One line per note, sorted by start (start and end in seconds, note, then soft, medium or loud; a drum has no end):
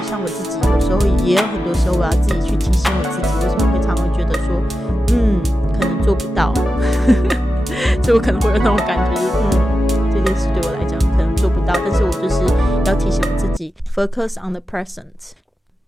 0.00 0.60 C#3 medium
0.00 0.58 A3 medium
0.00 3.55 A3 medium
0.00 0.59 C#4 medium
0.00 0.60 E4 medium
0.00 3.55 E4 medium
0.00 0.60 G#4 medium
0.00 0.61 C#5 medium
0.08 closed hi-hat medium
0.27 open hi-hat medium
0.45 closed hi-hat medium
0.61 1.23 E1 loud
0.61 3.57 D3 medium
0.61 3.54 B3 medium
0.61 3.57 B3 medium
0.61 3.55 D4 medium
0.61 3.56 E4 medium
0.61 kick loud
0.61 closed hi-hat medium
0.66 2.83 A4 medium
0.66 2.83 D5 medium
0.81 closed hi-hat medium
1.00 kick medium
1.00 closed hi-hat medium
1.19 closed hi-hat soft
1.38 clap loud
1.38 closed hi-hat medium
1.56 1.63 A1 soft
1.74 2.05 A1 loud
1.74 kick medium
1.74 open hi-hat medium
1.93 closed hi-hat soft
2.12 kick loud
2.12 closed hi-hat medium
2.29 2.45 F#1 medium
2.29 cross-stick medium
2.29 closed hi-hat medium
2.48 2.63 G#1 loud
2.48 closed hi-hat soft
2.61 closed hi-hat medium
2.67 2.82 A1 medium
2.67 kick medium
2.73 closed hi-hat medium
2.86 3.01 C#2 medium
2.86 3.04 A4 medium
2.86 3.03 D5 medium
2.86 cross-stick loud
2.86 clap loud
2.86 closed hi-hat medium
3.04 3.22 C#5 medium
3.04 3.22 F#5 medium
3.04 closed hi-hat medium
3.23 3.53 G#1 medium
3.23 3.41 B4 medium
3.23 3.40 E5 medium
3.23 open hi-hat medium
3.41 3.77 A4 medium
3.41 3.77 D5 medium
3.41 closed hi-hat medium
3.57 4.67 A1 loud
3.57 6.53 C#3 medium
3.57 5.77 A3 medium
3.57 6.53 A3 medium
3.57 5.77 C#4 medium
3.57 6.53 E4 medium
3.57 5.78 E4 medium
3.57 6.53 G#4 medium
3.57 kick loud
3.57 closed hi-hat medium
3.62 5.79 G#4 medium
3.62 5.80 C#5 medium
3.97 closed hi-hat medium
4.34 cross-stick loud
4.34 closed hi-hat medium
4.70 4.78 B1 soft
4.70 closed hi-hat medium
4.89 5.10 B1 medium
4.89 kick medium
5.08 5.38 A1 loud
5.08 kick medium
5.08 closed hi-hat medium
5.44 kick medium
5.44 closed hi-hat medium
5.63 5.78 G#1 medium
5.81 5.89 A1 soft
5.81 6.55 A3 medium
5.81 6.56 C#4 medium
5.81 6.56 E4 medium
5.81 6.57 G#4 soft
5.81 6.57 C#5 medium
5.81 cross-stick loud
5.81 closed hi-hat medium
6.00 6.15 A1 medium
6.00 kick medium
6.20 closed hi-hat medium
6.37 6.52 A1 medium
6.54 7.63 B1 loud
6.54 9.49 D3 medium
6.54 12.44 A3 medium
6.54 9.47 B3 medium
6.54 9.49 B3 medium
6.54 9.48 D4 medium
6.54 9.49 F#4 medium
6.54 9.48 F#4 medium
6.54 kick loud
6.54 closed hi-hat medium
6.58 8.38 A4 medium
6.58 6.64 C#5 medium
6.66 8.42 D5 medium
6.93 closed hi-hat medium
7.30 cross-stick loud
7.30 closed hi-hat medium
7.67 7.74 C#2 soft
7.67 closed hi-hat medium
7.85 8.00 C#2 medium
7.85 kick medium
8.04 8.34 B1 loud
8.04 kick loud
8.04 closed hi-hat medium
8.40 8.59 G#5 medium
8.40 8.59 C#6 medium
8.40 kick medium
8.40 closed hi-hat medium
8.60 8.75 A1 medium
8.60 8.78 F#5 medium
8.60 8.77 B5 medium
8.78 8.85 B1 soft
8.78 8.96 E5 medium
8.78 8.96 A5 medium
8.78 cross-stick loud
8.78 closed hi-hat medium
8.96 9.12 B1 medium
8.96 9.15 C#5 medium
8.96 9.14 F#5 medium
9.16 9.33 B4 medium
9.16 9.33 E5 medium
9.16 open hi-hat medium
9.34 9.49 G#1 medium
9.34 9.69 A4 medium
9.34 9.69 D5 medium
9.50 10.59 A1 loud
9.50 12.45 C#3 medium
9.50 12.06 A3 medium
9.50 12.07 C#4 medium
9.50 13.57 E4 medium
9.50 12.08 E4 medium
9.50 12.45 G#4 medium
9.50 kick loud
9.50 closed hi-hat medium
9.54 11.71 G#4 medium
9.54 11.72 C#5 medium
9.89 closed hi-hat medium
10.26 cross-stick loud
10.26 closed hi-hat medium
10.63 10.71 B1 soft
10.63 closed hi-hat medium
10.81 11.02 B1 medium
10.81 kick medium
11.00 11.30 A1 loud
11.00 kick loud
11.00 closed hi-hat medium
11.37 kick loud
11.37 closed hi-hat medium
11.56 11.71 G#1 loud
11.74 11.82 A1 soft
11.74 11.93 G#4 medium
11.74 11.92 C#5 medium
11.74 cross-stick loud
11.74 closed hi-hat medium
11.92 12.08 A1 loud
11.92 12.29 B4 medium
11.92 12.28 E5 medium
11.92 kick medium
12.12 closed hi-hat medium
12.30 12.45 F#1 medium
12.30 12.66 G#4 medium
12.30 12.51 C#5 medium
12.46 13.55 E1 loud
12.46 13.57 D3 medium
12.46 13.57 A3 medium
12.46 13.57 B3 medium
12.46 13.57 D4 medium
12.46 13.57 E4 medium
12.46 kick loud
12.46 closed hi-hat medium
12.51 13.57 A4 medium
12.51 12.57 C#5 medium
12.59 13.57 D5 medium
12.86 closed hi-hat medium
13.23 cross-stick loud
13.23 closed hi-hat medium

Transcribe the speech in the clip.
像我自己，有时候也有很多时候，我要自己去提醒我自己，为什么会常会觉得说，嗯，可能做不到。所以我可能会有那种感觉，就是嗯，这件事对我来讲可能做不到。但是我就是 要提醒我自己，focus on the present，